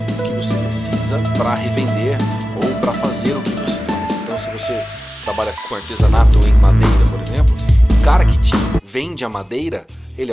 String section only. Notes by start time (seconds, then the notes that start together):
Already playing: A2 E3 A3 E4 E5
2.62 D5
6.00 A2 E3 A3 E4 E5